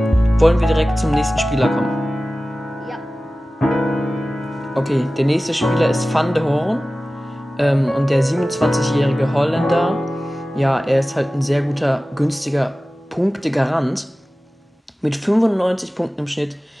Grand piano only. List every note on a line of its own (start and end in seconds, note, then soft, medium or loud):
0.00 1.05 A2 medium
0.00 1.05 A3 medium
0.00 1.05 C#4 medium
0.00 1.06 G#4 medium
0.00 1.06 C#5 medium
0.63 0.86 E5 medium
0.63 1.09 G#5 medium
0.88 1.11 F#5 medium
1.13 1.59 F#5 medium
1.13 1.36 G#5 medium
1.38 1.85 E5 medium
1.61 3.05 C#3 medium
1.61 3.05 G#3 medium
1.61 3.06 D#4 medium
1.61 3.06 E4 medium
1.61 3.06 B4 medium
3.61 5.05 C#3 medium
3.61 5.05 G#3 medium
3.61 5.05 D#4 medium
3.61 5.06 E4 medium
3.61 3.70 A#4 medium
3.71 5.10 B4 medium
5.61 7.05 B2 medium
5.61 7.05 A3 medium
5.61 7.05 C#4 medium
5.61 7.06 D#4 medium
5.61 7.06 B4 medium
7.63 7.86 D#5 medium
7.88 8.11 C#5 medium
8.12 8.36 B4 medium
8.37 8.85 A4 medium
8.61 9.42 B2 medium
8.61 9.42 A3 medium
8.61 9.42 C#4 medium
8.61 9.43 D#4 medium
8.61 9.43 B4 medium
9.56 14.11 E3 medium
9.56 14.14 B3 medium
9.63 14.17 C#4 medium
9.63 14.21 F#4 medium
9.69 14.24 G#4 medium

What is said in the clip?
Wollen wir direkt zum nächsten Spieler kommen? Ja. Okay, der nächste Spieler ist Van de Horn ähm, und der 27-jährige Holländer. Ja, er ist halt ein sehr guter, günstiger Punktegarant. Mit 95 Punkten im Schnitt